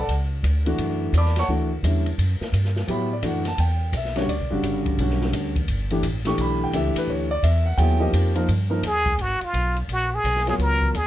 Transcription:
0.00 A4 D5 F#5 A5
0.08 C#2, ride
0.43 D2, hi-hat pedal, ride
0.66 E3 A3 D4 F#4, ride
0.78 F#2, ride
1.13 E2, hi-hat pedal, ride
1.18 D5 A5 B5 D6
1.26 snare
1.36 C#5 F#5 A5 C#6, snare, ride
1.48 D2 E3 A3 D4 F#4
1.83 E2 D3 G3 C#4 E4, hi-hat pedal, ride
2.06 ride
2.18 F#2, ride
2.41 muted upright bass stroke, snare
2.52 G2, hi-hat pedal, ride
2.65 snare
2.76 snare
2.87 A2 F#3 B3 E4 G4 B5, ride
3.13 D5
3.22 F#2 E3 A3 D4 F#4 F#5, hi-hat pedal, ride
3.45 A5, snare, ride
3.58 E2 G5, ride
3.92 B1, hi-hat pedal, ride
3.97 E5
4.05 snare
4.16 D3 G3 C#4 F#4 C#5, snare, ride
4.27 D2 D5, ride
4.39 B1
4.50 G1 C#3 D3 G3 F#4
4.63 G1, hi-hat pedal, ride
4.86 kick, ride
4.98 B1 D3 G3 C#4 F#4, ride
5.10 snare
5.22 snare
5.33 D2, hi-hat pedal, ride
5.56 kick, ride
5.68 G1, ride
5.90 E3 A3 D4 G4, ride
6.03 A1, hi-hat pedal, ride
6.25 E3 A3 D4 G4 C#6, snare, ride
6.38 B1 B5, ride
6.64 G5
6.72 C#2 E3 A3 D4 G4 E5, hi-hat pedal, ride
6.95 B4, muted upright bass stroke, ride
7.07 D2 C#5
7.31 D5
7.43 E2 E5, hi-hat pedal, ride
7.66 F#5
7.77 D#2 F#3 B3 E4 G#4 G5, ride
7.99 F3 A#3 D#4 G4 D#5
8.13 F2, hi-hat pedal, ride
8.35 F3 A#3 D#4 A#4, ride
8.48 G2, ride
8.70 F3 A#3 D#4 A#4
8.83 D#2, hi-hat pedal, ride
8.87 G#4
9.06 kick, ride
9.18 G#1 F#4, ride
9.41 F4, muted upright bass stroke, ride
9.53 B1, hi-hat pedal, ride
9.77 ride
9.88 A#1, ride
9.93 F#4
10.15 G#4
10.24 B1, hi-hat pedal, ride
10.36 snare
10.46 F#3 B3 F4 G#4 A#4 C#5, snare, ride
10.58 C#2, ride
10.62 A#4
10.82 kick
10.94 D#2 G#4, hi-hat pedal, ride

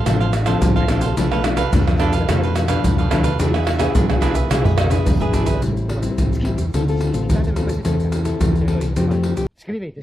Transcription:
0.06 A1 A2 F3 C4 D4 A4 C5 F5, pandeiro, tamborim, maracas, surdo
0.20 A4 C5 F5, pandeiro, maracas
0.33 muted cavaquinho stroke, pandeiro, tamborim, maracas
0.46 F3 C4 D4 A4 C5 F5, pandeiro, tamborim, maracas, surdo
0.62 A1 A2, pandeiro, maracas, surdo
0.76 A4 C5 F5, pandeiro, maracas
0.88 A#1 F3 C4 D4 A4 C5 F5, pandeiro, tamborim, maracas
1.01 A4 C5 F5, pandeiro, maracas
1.17 B1 B2 F3 A3 D4 A4 B4 F5, pandeiro, maracas, surdo
1.32 F3 A3 D4 A4 B4 F5, pandeiro, tamborim, maracas
1.44 F3 A3 D4, muted cavaquinho stroke, pandeiro, tamborim, maracas
1.57 A4 B4 F5, pandeiro, tamborim, maracas, surdo
1.72 F2 B2 F3 A3 D4 A4 B4 F5, pandeiro, maracas, surdo
1.87 F3 A3 D4, pandeiro, tamborim, maracas, surdo
2.00 F2 D4 A4 B4 F5, pandeiro, tamborim
2.13 A4 B4 F5, pandeiro, maracas, surdo
2.28 F2 B2 F3 A3 D4 A4 B4 F5, pandeiro, tamborim, maracas, surdo
2.43 A4 B4 F5, pandeiro, maracas
2.56 muted cavaquinho stroke, pandeiro, tamborim, maracas
2.68 F3 A3 D4 A4 B4 F5, pandeiro, tamborim, maracas, surdo
2.84 F2 B2, pandeiro, maracas, surdo
2.98 A4 B4 F5, pandeiro, maracas
3.10 D2 F3 A3 D4 A4 B4 F5, pandeiro, tamborim, maracas, surdo
3.23 A4 B4 F5, pandeiro, maracas
3.39 E2 E3 B3 D4 G#4 B4 E5, pandeiro, maracas, surdo
3.54 G#4 B4 E5, pandeiro, tamborim, maracas
3.66 muted cavaquinho stroke, pandeiro, tamborim
3.79 B3 D4 G#4 B4 E5, pandeiro, tamborim, maracas, surdo
3.95 B1 B2 D4 G#4 B4 E5, pandeiro, maracas, surdo
4.10 B3 D4 G#4, pandeiro, tamborim, maracas, surdo
4.21 B1 D4 G#4 B4 E5, pandeiro, tamborim, maracas
4.34 G#4 B4 E5, pandeiro, maracas, surdo
4.50 B1 E3 B3 D4 G#4 B4 E5, pandeiro, tamborim, maracas, surdo
4.64 G#4 B4 E5, surdo, pandeiro, maracas
4.77 muted cavaquinho stroke, pandeiro, tamborim, maracas
4.90 B3 D4 G#4 B4 E5, surdo, pandeiro, maracas
5.06 E1 B2, pandeiro, maracas, surdo
5.21 B3 D4 G#4 B4 E5, pandeiro, maracas, surdo
5.33 G#1 D4 G#4 B4 E5, pandeiro, maracas, surdo
5.46 G#4 B4 E5, pandeiro, maracas, surdo
5.62 A1 A2 G3 C4 E4, pandeiro, maracas, surdo
5.77 pandeiro, maracas, surdo
5.89 pandeiro
6.02 G3 C4 E4, pandeiro, maracas, surdo
6.18 A1 E3, pandeiro, maracas, surdo
6.33 pandeiro, maracas
6.45 G3 C4 E4, pandeiro
6.58 E2, pandeiro, maracas, surdo
6.74 D2 D3 C4 F4 A4, pandeiro, maracas, surdo
6.88 C4 F4 A4, pandeiro, maracas
7.01 pandeiro
7.14 A1 C4 F4 A4, pandeiro, maracas, surdo
7.29 D#2 A2, pandeiro, maracas, surdo
7.44 pandeiro, maracas
7.56 C4 F4 A4, pandeiro, maracas
7.69 pandeiro, maracas
7.85 E2 E3 C4 E4 A4, pandeiro, maracas, surdo
8.00 pandeiro, maracas, surdo
8.12 pandeiro, maracas
8.25 C4 E4 A4, pandeiro, maracas, surdo
8.41 E2 E3, pandeiro, maracas, surdo
8.56 pandeiro, maracas
8.68 C4 E4 A4, pandeiro
8.81 C2, pandeiro, maracas, surdo
8.96 F2 F3 A3 C4 G4, pandeiro, maracas, surdo
9.11 A3 C4 G4, pandeiro, maracas
9.23 pandeiro
9.36 C2 A3 C4 G4, pandeiro, maracas, surdo

